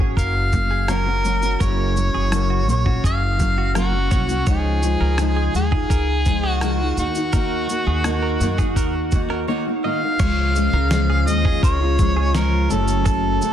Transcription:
Already playing: upright bass G#1
0.00 steel-string acoustic guitar F#3 A#3 C#4 F#4, clean electric guitar G#4
0.17 upright bass F#1, clean electric guitar A#4, harmonica F5, kick, shaker
0.52 steel-string acoustic guitar F#3 A#3 C#4 F#4, kick, shaker
0.71 clean electric guitar G#4
0.88 steel-string acoustic guitar F#2 C#3 F#3 A#3 C#4 F#4, harmonica A#4, clean electric guitar C#5, cross-stick, shaker
1.06 steel-string acoustic guitar F#3 A#3 C#4 F#4
1.24 steel-string acoustic guitar F#3 A#3 C#4 F#4, shaker
1.42 steel-string acoustic guitar F#3 A#3 C#4 F#4, shaker
1.60 upright bass F#1, steel-string acoustic guitar F#2 C#3 F#3 A#3 C#4 F#4, clean electric guitar A#4, harmonica C#5, kick, shaker
1.95 steel-string acoustic guitar F#3 A#3 C#4 F#4, shaker
2.14 upright bass F#1, clean electric guitar G#4
2.31 steel-string acoustic guitar F#2 C#3 F#3 A#3 C#4 F#4, cross-stick, shaker
2.50 clean electric guitar F#4
2.67 upright bass A#1, steel-string acoustic guitar F#3 A#3 C#4 F#4, harmonica C#5, shaker
2.86 steel-string acoustic guitar F#3 A#3 C#4 F#4, clean electric guitar F#4, kick
3.04 upright bass F#1, clean electric guitar G#4, harmonica F5, kick, shaker
3.39 steel-string acoustic guitar F#3 A#3 C#4 F#4, kick, shaker
3.58 clean electric guitar F#4
3.74 steel-string acoustic guitar F#2 C#3 F#3 A#3 C#4 F#4, harmonica F#4, clean electric guitar A#4, cross-stick, shaker
3.92 steel-string acoustic guitar F#3 A#3 C#4 F#4
4.11 upright bass C2, steel-string acoustic guitar F#3 A#3 C#4 F#4, clean electric guitar C#5, kick, shaker
4.28 steel-string acoustic guitar F#3 A#3 C#4 F#4, shaker
4.46 upright bass C#2, steel-string acoustic guitar C#3 F3 G#3 D#4 F4, harmonica G#4, clean electric guitar C#5, kick, shaker
4.82 steel-string acoustic guitar F3 G#3 D#4 F4, shaker
5.01 upright bass C#2, clean electric guitar A#4
5.18 steel-string acoustic guitar C#3 F3 G#3 D#4 F4, cross-stick, shaker
5.36 clean electric guitar G#4
5.54 upright bass D#2, steel-string acoustic guitar F3 G#3 D#4 F4, harmonica G#4, shaker
5.72 steel-string acoustic guitar G#3 D#4 F4, clean electric guitar G#4, kick
5.90 upright bass C#2, clean electric guitar A#4, kick, shaker
6.25 steel-string acoustic guitar F3 G#3 D#4 F4, kick, shaker
6.44 clean electric guitar G#4
6.49 harmonica F#4
6.61 steel-string acoustic guitar C#3 F3 G#3 D#4 F4, clean electric guitar A#4, cross-stick, shaker
6.79 steel-string acoustic guitar G#3 D#4 F4
6.97 upright bass D#2, steel-string acoustic guitar D#3 A#3 D#4 F#4, harmonica F#4, shaker
7.14 steel-string acoustic guitar A#3 D#4 F#4, shaker
7.33 steel-string acoustic guitar D#3 A#3 D#4 F#4, clean electric guitar A#4, kick, shaker
7.68 steel-string acoustic guitar D#3 A#3 D#4 F#4, shaker
7.87 upright bass D#2, clean electric guitar G#4
8.04 steel-string acoustic guitar D#3 A#3 D#4 F#4, cross-stick, shaker
8.22 clean electric guitar A#4
8.40 upright bass F#2, steel-string acoustic guitar D#3 A#3 D#4 F#4, shaker
8.58 steel-string acoustic guitar A#3 D#4 F#4, clean electric guitar G#4, kick, shaker
8.76 upright bass D#2, clean electric guitar A#4, kick, shaker
9.11 steel-string acoustic guitar D#3 A#3 D#4 F#4, kick, shaker
9.30 clean electric guitar A#4, cross-stick
9.48 steel-string acoustic guitar D#3 A#3 D#4 F#4, clean electric guitar C#5
9.66 steel-string acoustic guitar A#3 D#4 F#4
9.84 steel-string acoustic guitar D#3 A#3 D#4 F#4, clean electric guitar D#5, harmonica F5
10.02 steel-string acoustic guitar A#3 D#4 F#4
10.19 upright bass C#2, steel-string acoustic guitar C#3 F3 G#3 C#4 F4, brass ensemble C#3 G#3 F4, clean electric guitar C#5, kick, crash, shaker
10.55 steel-string acoustic guitar F3 G#3 C#4 F4, shaker
10.73 upright bass C#2, steel-string acoustic guitar G#3 C#4 F4, clean electric guitar A#4
10.91 steel-string acoustic guitar C#3 F3 G#3 C#4 F4, snare, shaker
11.10 clean electric guitar G#4
11.27 upright bass D#2, steel-string acoustic guitar F3 G#3 C#4 F4, harmonica D#5, shaker
11.45 steel-string acoustic guitar G#3 C#4 F4, clean electric guitar G#4, kick
11.63 upright bass C#2, clean electric guitar A#4, harmonica C#5, kick, shaker
11.80 steel-string acoustic guitar G#3 C#4 F4
11.98 steel-string acoustic guitar F3 G#3 C#4 F4, kick, shaker
12.15 steel-string acoustic guitar G#3 C#4 F4, clean electric guitar G#4
12.33 steel-string acoustic guitar C#3 F3 G#3 C#4 F4, harmonica A#4, clean electric guitar C#5, snare, shaker
12.69 upright bass F#1, steel-string acoustic guitar F#2 C#3 F#3 A3 C#4 A4, brass ensemble A3 F#4, harmonica A4, shaker
12.88 shaker
13.05 clean electric guitar A4, harmonica A4, kick, shaker
13.41 steel-string acoustic guitar F#3 A3 C#4 A4, shaker

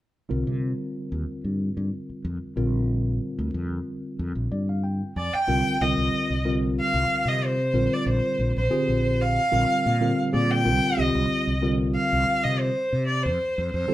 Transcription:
0.29 fretless electric bass C2, tine electric piano D3 G3 C4 F4 A#4
0.47 fretless electric bass C3
1.12 fretless electric bass D#2
1.44 fretless electric bass G2
1.77 fretless electric bass G2
2.10 muted fretless electric bass stroke
2.25 fretless electric bass F2
2.56 fretless electric bass A#1, tine electric piano D3 G3 C4 F4 A#4
3.39 fretless electric bass D2
3.54 fretless electric bass F2
4.19 fretless electric bass F2
4.35 fretless electric bass A#1
4.51 fretless electric bass G2, tine electric piano D5
4.69 tine electric piano F5
4.84 tine electric piano G5
5.16 fretless electric bass F2, violin D5, tine electric piano G#5
5.33 violin G5, muted fretless electric bass stroke
5.47 fretless electric bass C2, tine electric piano D3 G3 C4 F4 A#4
5.81 fretless electric bass C2, tine electric piano D3 G3 C4 F4 A#4, violin D#5
5.98 fretless electric bass C2
6.30 fretless electric bass C2
6.45 tine electric piano D3 G3 C4 F4 A#4
6.80 violin F5
6.94 fretless electric bass C2
7.09 muted fretless electric bass stroke
7.25 fretless electric bass C3, violin D#5
7.45 violin C5
7.74 fretless electric bass A#1, tine electric piano D3 G3 C4 F4 A#4
7.93 violin D5
8.06 fretless electric bass A#1, violin C5
8.39 fretless electric bass A#1
8.57 fretless electric bass A#1, violin C5
8.70 tine electric piano D3 C4 F4 G4 G#4
8.88 fretless electric bass A#1
9.22 violin F5
9.52 fretless electric bass A#1, tine electric piano D3 G3 C4 F4 A#4
9.86 fretless electric bass A#2
10.01 tine electric piano D3 G3 C4 F4 A#4
10.32 fretless electric bass A#2, tine electric piano D3 G3 C4 F4 G#4, violin D5
10.50 violin G5
10.65 fretless electric bass C2, tine electric piano D3 G3 C4 F4 A#4
10.97 fretless electric bass C2, tine electric piano D3 G3 C4 F4 G4, violin D#5
11.15 fretless electric bass C2
11.31 muted fretless electric bass stroke
11.47 fretless electric bass C2
11.62 tine electric piano D3 G3 C4 F4 A#4
11.95 violin F5
12.13 fretless electric bass C2
12.43 fretless electric bass C3, violin D#5
12.59 violin C5
12.93 fretless electric bass C3
13.07 violin D5
13.23 fretless electric bass F2, violin C5
13.58 fretless electric bass F2
13.72 fretless electric bass F2, violin C5
13.88 tine electric piano D3 G3 C4 F4 A4, muted fretless electric bass stroke

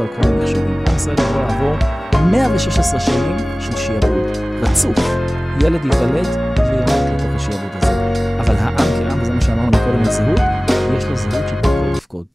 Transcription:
Already playing: grand piano C#3 G#3 C#4 F4 B4, tonewheel organ F3 B3 C#4 G#4, felt piano F4 G#4 B4
0.20 fingered electric bass F#1, grand piano A#3 D#4 F#4 C#5, kick, closed hi-hat
0.24 tonewheel organ F#3 C#4 D#4 A4, felt piano C#4 D#4 A#4
0.32 tonewheel organ A#4
0.55 closed hi-hat
0.86 fingered electric bass F1, kick, snare, closed hi-hat
1.17 fingered electric bass G1, grand piano G2 A#3 E4 G4 C#5, tonewheel organ G3 C#4 E4 A#4, snare, closed hi-hat
1.49 grand piano G5, closed hi-hat
1.81 grand piano E5, kick, closed hi-hat
2.12 fingered electric bass G#1, grand piano G#2 G#3 C#4 F4 C6, tonewheel organ G#3 C#4 F4 C#5, kick, closed hi-hat
2.44 felt piano C#5, closed hi-hat
2.75 fingered electric bass F1, felt piano F5, kick, closed hi-hat
3.07 grand piano G#3 C#4 D#4 G#4, felt piano C#5, snare, closed hi-hat
3.11 felt piano F4, grand piano F4
3.38 closed hi-hat
3.71 felt piano C#5, closed hi-hat
4.02 fingered electric bass G#1, grand piano G#2 G#3 D#4 F#4 C5, tonewheel organ G#3 D#4 F#4 C5, felt piano C5, kick, closed hi-hat
4.06 felt piano D#4 F#4
4.34 closed hi-hat
4.66 fingered electric bass F#1, kick, snare, closed hi-hat
4.96 fingered electric bass F1, grand piano F3 A3 D#4 B4, tonewheel organ F3 A3 D#4 C5, snare, closed hi-hat
5.05 grand piano C5
5.28 closed hi-hat
5.61 kick, closed hi-hat
5.90 fingered electric bass A#1, grand piano A#2 A#3 F4 G#4 C#5, tonewheel organ G#3 C4 F4 A#4, kick, closed hi-hat, tambourine
5.99 tonewheel organ C#4
6.24 felt piano C#5, closed hi-hat, tambourine
6.57 fingered electric bass G#1, felt piano D#5, kick, closed hi-hat
6.85 fingered electric bass C#2, grand piano C#3 B3 D#4 G#4 C#5, tonewheel organ G#3 C#4 F4 B4, snare, closed hi-hat, tambourine
6.90 grand piano F4, felt piano G#4 B4 F5
7.19 closed hi-hat
7.52 closed hi-hat, tambourine
7.81 fingered electric bass F#1, tonewheel organ F#3 C#4 A#4 F5, grand piano A#3 F4 F#4 C#5, kick, closed hi-hat, tambourine
7.86 felt piano A#4 C#5 F5
8.15 closed hi-hat, tambourine
8.47 fingered electric bass F1, kick, closed hi-hat
8.78 grand piano F#3 A#3 F4 D#5, felt piano F4 A#4 C#5, snare, closed hi-hat, tambourine
9.10 closed hi-hat
9.41 kick, closed hi-hat, tambourine
9.73 fingered electric bass G#1, grand piano G#2 G#3 D#4 F#4 C5, tonewheel organ G#3 D#4 F#4 C5, kick, closed hi-hat, tambourine
10.04 felt piano D#5, closed hi-hat, tambourine
10.37 fingered electric bass F#1, felt piano F#5, kick, closed hi-hat
10.68 grand piano G#3 D#4 F#4 A#4, felt piano F#4 C5 D#5, snare, closed hi-hat, tambourine
11.01 closed hi-hat
11.31 felt piano D#5, closed hi-hat, tambourine
11.63 fingered electric bass C#2, grand piano F3 G#3 C#4 F4 C6, tonewheel organ G#3 C#4 F4 C#5, felt piano F4 G#4 C#5, kick, closed hi-hat, tambourine
11.94 closed hi-hat, tambourine

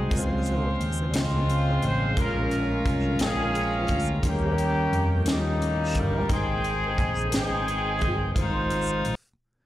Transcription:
Already playing: tine electric piano G#2 G#3 D#4 F#4 C5, tonewheel organ G#3 D#4 F#4 C5
0.10 fingered electric bass C#2, tine electric piano C#3 G#3 C4 F4 A#4, tonewheel organ C#3 G#3 D#4 C5, kick, closed hi-hat
0.14 horn section G#3 C4 F4
0.19 tonewheel organ F4, tine electric piano C5
0.46 closed hi-hat
0.80 fingered electric bass D#2, closed hi-hat
1.14 fingered electric bass C#2, tine electric piano C#3 G#3 F4 D#5, horn section G#3 C4 F4, snare, closed hi-hat
1.49 closed hi-hat
1.82 fingered electric bass A1, horn section C5, closed hi-hat
2.16 fingered electric bass A#1, tine electric piano A#2 G#3 C#4 F4 A#4, tonewheel organ G#3 C#4 F4 A4, horn section C#4 F4 A#4, kick, closed hi-hat
2.23 tonewheel organ A#4
2.51 closed hi-hat
2.85 fingered electric bass C2, kick, closed hi-hat
3.19 fingered electric bass A#1, tine electric piano G#3 C#4 F4 G5, horn section C#4 F4 G#4, snare, closed hi-hat
3.55 closed hi-hat
3.88 fingered electric bass D2, kick, closed hi-hat
4.22 fingered electric bass D#2, tonewheel organ D#3 A#3 C#4 F4, tine electric piano D#3 G3 C#4 D#4 G#4, horn section C#4, kick, closed hi-hat
4.26 horn section A#3 G4, tonewheel organ G4
4.31 tine electric piano A#4
4.58 closed hi-hat
4.92 fingered electric bass F2, closed hi-hat
5.26 fingered electric bass D#2, tine electric piano G3 C#4 D#4 E4, horn section G3 A#3 D#4, snare, closed hi-hat
5.34 tine electric piano F4
5.62 closed hi-hat
5.95 fingered electric bass G1, kick, closed hi-hat
5.99 horn section A#4
6.28 fingered electric bass G#1, tine electric piano G#2 G#3 D#4 A#4 G5, tonewheel organ D#3 G#3 C4 G5, horn section G#4, kick, closed hi-hat
6.32 horn section C4 D#4
6.38 tine electric piano C5
6.64 closed hi-hat
6.98 fingered electric bass A#1, kick, closed hi-hat
7.32 fingered electric bass G#1, tine electric piano G#3 D#4 B4 G5, horn section C4 D#4 G#4, snare, closed hi-hat
7.41 tine electric piano C5
7.68 closed hi-hat
8.01 fingered electric bass G1, kick, closed hi-hat
8.34 fingered electric bass G#1, tine electric piano G#2 G3 D#4 F4 C5, tonewheel organ D#3 G#3 C4 F4, kick, closed hi-hat
8.39 tine electric piano G#3, horn section D#4 F4 C5
8.70 closed hi-hat
9.04 fingered electric bass A#1, closed hi-hat

